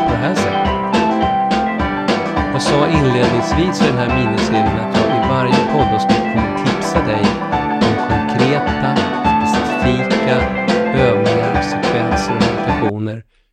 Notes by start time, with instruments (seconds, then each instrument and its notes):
0.07 clean electric guitar G2 D3 E5, upright bass B2, steel-string acoustic guitar D3, honky-tonk piano D5 G5 B5, kick, closed hi-hat
0.24 honky-tonk piano D5 G5 B5, muted upright bass stroke
0.36 clean electric guitar G2 E3, upright bass G2, steel-string acoustic guitar G3 B3 E4, honky-tonk piano D5 G5 B5, snare, closed hi-hat
0.53 honky-tonk piano D5 G5 B5, clean electric guitar G5, muted upright bass stroke
0.64 upright bass C2, steel-string acoustic guitar C3, clean electric guitar C3 G3 B5, honky-tonk piano E5 G5 C6, kick, closed hi-hat
0.83 honky-tonk piano E5 G5 C6, muted upright bass stroke
0.93 upright bass E2, clean electric guitar C3 A3 A5, steel-string acoustic guitar E3 A3 C4 E4, honky-tonk piano E5 A5, snare, closed hi-hat
1.09 steel-string acoustic guitar C4 E4, honky-tonk piano E5 G5 C6, clean electric guitar G5, muted upright bass stroke, closed hi-hat
1.21 upright bass D2, clean electric guitar C3 G3 G5, steel-string acoustic guitar E3, honky-tonk piano E5 G5 C6, kick, closed hi-hat
1.39 honky-tonk piano E5 G5 C6, muted upright bass stroke
1.49 upright bass C2, clean electric guitar C3 A3, steel-string acoustic guitar F3, honky-tonk piano E5 G5 C6, snare, closed hi-hat
1.66 clean electric guitar E5, honky-tonk piano E5 G5 C6, muted upright bass stroke
1.78 upright bass B1, clean electric guitar G2 D3 D5, steel-string acoustic guitar G3, honky-tonk piano D5 G5 B5, kick, closed hi-hat
1.96 honky-tonk piano D5 G5 A5, muted upright bass stroke
2.08 upright bass G1, clean electric guitar G2 E3, steel-string acoustic guitar G3 B3 E4, honky-tonk piano D5 G5 B5, snare, closed hi-hat
2.24 steel-string acoustic guitar B3 E4, honky-tonk piano D5 G5 D6, muted upright bass stroke, closed hi-hat
2.36 upright bass B1, clean electric guitar G2 D3, steel-string acoustic guitar D3, honky-tonk piano D5 G5 B5, kick, closed hi-hat
2.53 honky-tonk piano D5 G5 B5, muted upright bass stroke
2.65 upright bass C2, clean electric guitar G2 E3, steel-string acoustic guitar G3 B3 E4, honky-tonk piano D5 G5 B5, snare, closed hi-hat
2.81 steel-string acoustic guitar B3 E4, honky-tonk piano D5 G5 B5, muted upright bass stroke
2.93 upright bass D2, clean electric guitar G2 D3, steel-string acoustic guitar G3, honky-tonk piano D5 G5 B5, kick, closed hi-hat
3.10 honky-tonk piano D5 G5 B5, muted upright bass stroke
3.20 upright bass E2, clean electric guitar G2 E3, steel-string acoustic guitar G3 B3, honky-tonk piano D5 G5 A5, snare, closed hi-hat
3.25 steel-string acoustic guitar E4
3.38 steel-string acoustic guitar B3 E4, honky-tonk piano D5 G5 B5, muted upright bass stroke, closed hi-hat
3.50 upright bass D2, clean electric guitar G2 D3, steel-string acoustic guitar E3, honky-tonk piano D5 G5 B5, kick, closed hi-hat
3.67 honky-tonk piano D5 G5 B5, muted upright bass stroke
3.79 upright bass B1, clean electric guitar G2 E3, steel-string acoustic guitar B2, honky-tonk piano D5 G5 B5, snare, closed hi-hat
3.97 honky-tonk piano D5 F5 G5 A5, muted upright bass stroke
4.08 upright bass C2, clean electric guitar C3 G3 E5, steel-string acoustic guitar C3, honky-tonk piano E5 G5 C6, kick, closed hi-hat
4.25 honky-tonk piano E5 G5 A5, muted upright bass stroke
4.37 upright bass D2, clean electric guitar C3 A3, steel-string acoustic guitar E3 A3 C4 E4, honky-tonk piano E5 B5, snare, closed hi-hat
4.54 steel-string acoustic guitar C4 E4, honky-tonk piano E5 G5 C6, clean electric guitar G5, muted upright bass stroke, closed hi-hat
4.65 upright bass E2, steel-string acoustic guitar G2, clean electric guitar C3 G3 E5, honky-tonk piano E5 G5 A5, kick, closed hi-hat
4.82 honky-tonk piano E5 G5 A5, muted upright bass stroke
4.94 upright bass F2, clean electric guitar C3 A3, steel-string acoustic guitar E3 A3 C4 E4, honky-tonk piano E5 G5 D6, snare, closed hi-hat
5.10 steel-string acoustic guitar C4 E4, honky-tonk piano E5 G5 C6, clean electric guitar G5, muted upright bass stroke
5.22 upright bass G2, clean electric guitar C3 G3 B5, steel-string acoustic guitar C3, honky-tonk piano E5 G5 C6, kick, closed hi-hat
5.40 honky-tonk piano E5 G5 C6, muted upright bass stroke
5.51 upright bass G1, clean electric guitar C3 A3 A5, steel-string acoustic guitar E3 A3 C4 E4, honky-tonk piano E5 G5 D6, snare, closed hi-hat
5.67 steel-string acoustic guitar C4 E4, honky-tonk piano E5 G5 C6, clean electric guitar G5, muted upright bass stroke, closed hi-hat
5.79 upright bass A1, clean electric guitar C3 G3 G5, steel-string acoustic guitar E3, honky-tonk piano E5 G5 C6, kick, closed hi-hat
5.96 honky-tonk piano E5 G5 C6, muted upright bass stroke
6.08 upright bass C2, clean electric guitar C3 A3, steel-string acoustic guitar F3, honky-tonk piano E5 G5 C6, snare, closed hi-hat
6.24 clean electric guitar E5, honky-tonk piano E5 G5 C6, muted upright bass stroke
6.36 upright bass G1, clean electric guitar G2 D3 D5, steel-string acoustic guitar G3, honky-tonk piano D5 G5 B5, kick, closed hi-hat
6.54 honky-tonk piano D5 G5 B5, muted upright bass stroke
6.66 upright bass A1, clean electric guitar G2 E3, steel-string acoustic guitar G3 B3 E4, honky-tonk piano D5 G5 A5, snare, closed hi-hat
6.83 steel-string acoustic guitar B3 E4, honky-tonk piano D5 G5 B5, muted upright bass stroke, closed hi-hat
6.94 upright bass B1, clean electric guitar G2 D3, steel-string acoustic guitar B2, honky-tonk piano D5 G5 B5, kick, closed hi-hat
7.12 honky-tonk piano D5 G5 A5, muted upright bass stroke
7.23 upright bass C2, clean electric guitar G2 E3, steel-string acoustic guitar E3, honky-tonk piano D5 G5 B5, snare, closed hi-hat
7.40 honky-tonk piano D5 G5 B5, muted upright bass stroke
7.51 upright bass D2, clean electric guitar D3 A3, steel-string acoustic guitar D3, honky-tonk piano D5 F#5 A5, kick, closed hi-hat
7.69 honky-tonk piano D5 F#5 A5, muted upright bass stroke
7.81 upright bass E2, clean electric guitar D3 B3, steel-string acoustic guitar D3 A3 B3 F#4, honky-tonk piano D5 F#5 B5, snare, closed hi-hat
7.97 steel-string acoustic guitar B3 F#4, honky-tonk piano D5 F#5 A5, muted upright bass stroke, closed hi-hat
8.09 upright bass F#2, steel-string acoustic guitar A2, clean electric guitar D3 A3, honky-tonk piano D5 F#5 A5, kick, closed hi-hat
8.26 honky-tonk piano D5 F#5 A5, muted upright bass stroke
8.38 upright bass B2, steel-string acoustic guitar D3 A3 B3 F#4, clean electric guitar D3 B3, honky-tonk piano D5 F#5 A5, snare, closed hi-hat
8.55 steel-string acoustic guitar B3 F#4, honky-tonk piano D5 F#5 B5, muted upright bass stroke
8.65 upright bass A2, clean electric guitar D3 A3 F#5, steel-string acoustic guitar D3, honky-tonk piano D5 F#5 A5, kick, closed hi-hat
8.83 honky-tonk piano D5 F#5 A5, muted upright bass stroke
8.96 upright bass F#2, steel-string acoustic guitar D3 A3 B3 F#4, clean electric guitar D3 B3 F#5, honky-tonk piano D5 F#5 A5, snare, closed hi-hat
9.13 steel-string acoustic guitar B3 F#4, honky-tonk piano D5 F#5 A5, muted upright bass stroke, closed hi-hat
9.24 upright bass E2, steel-string acoustic guitar A2, clean electric guitar D3 A3 A5, honky-tonk piano D5 F#5 A5, kick, closed hi-hat
9.41 honky-tonk piano D5 F#5 A5, clean electric guitar A5, muted upright bass stroke
9.52 upright bass D2, clean electric guitar D3 B3 F#5, steel-string acoustic guitar D3 A3 B3 F#4, honky-tonk piano D5 F#5 A5, snare, closed hi-hat
9.70 steel-string acoustic guitar B3 F#4, honky-tonk piano D5 F#5 A5, clean electric guitar E5, muted upright bass stroke
9.82 upright bass C2, clean electric guitar C3 G3, steel-string acoustic guitar C3, honky-tonk piano C5 E5 G5, kick, closed hi-hat
9.98 honky-tonk piano C5 E5 G5, clean electric guitar C5, muted upright bass stroke
10.10 upright bass A1, clean electric guitar C3 A3 C5, steel-string acoustic guitar E3 A3 C4 E4, honky-tonk piano C5 E5 A5, snare, closed hi-hat
10.27 clean electric guitar B4, honky-tonk piano C5 E5 G5, muted upright bass stroke, closed hi-hat
10.38 upright bass B1, clean electric guitar C3 G3 C5, steel-string acoustic guitar E3, honky-tonk piano C5 E5 G5, kick, closed hi-hat
10.55 clean electric guitar C5, honky-tonk piano C5 E5 G5, muted upright bass stroke
10.67 upright bass A1, clean electric guitar C3 A3 B4, steel-string acoustic guitar F3, honky-tonk piano C5 E5 G5, snare, closed hi-hat
10.84 clean electric guitar C5, honky-tonk piano C5 E5 A5, muted upright bass stroke
10.96 upright bass G1, clean electric guitar G2 D3 B4, steel-string acoustic guitar G3, honky-tonk piano B4 D5 G5, kick, closed hi-hat
11.14 honky-tonk piano B4 D5 G5, muted upright bass stroke
11.24 upright bass F1, clean electric guitar G2 E3, steel-string acoustic guitar G3 B3 E4, honky-tonk piano B4 D5 G5, snare, closed hi-hat
11.42 honky-tonk piano B4 D5 G5, muted upright bass stroke, closed hi-hat
11.53 upright bass G1, clean electric guitar G2 D3, steel-string acoustic guitar D3, honky-tonk piano B4 D5 G5, kick, closed hi-hat
11.71 honky-tonk piano B4 D5 G5, muted upright bass stroke
11.82 upright bass A1, clean electric guitar G2 E3, steel-string acoustic guitar G3 B3 E4, honky-tonk piano B4 D5 G5, snare, closed hi-hat
12.00 steel-string acoustic guitar B3 E4, honky-tonk piano B4 D5 G5, muted upright bass stroke
12.11 upright bass B1, clean electric guitar G2 D3, steel-string acoustic guitar G3, honky-tonk piano B4 D5 G5, kick, closed hi-hat
12.28 honky-tonk piano B4 D5 A5, muted upright bass stroke
12.39 upright bass D2, clean electric guitar G2 E3, steel-string acoustic guitar G3 B3 E4, honky-tonk piano B4 D5 G5, snare, closed hi-hat
12.57 steel-string acoustic guitar B3 E4, honky-tonk piano B4 D5 G5, muted upright bass stroke, closed hi-hat
12.67 upright bass E2, clean electric guitar G2 D3, steel-string acoustic guitar D3, honky-tonk piano B4 D5 A5, kick, closed hi-hat
12.84 honky-tonk piano B4 D5 G5, muted upright bass stroke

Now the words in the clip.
på det här sättet? Jag sa inledningsvis i den här miniserien att jag i varje poddavsnitt kommer tipsa dig om konkreta, specifika övningar, sekvenser och meditationer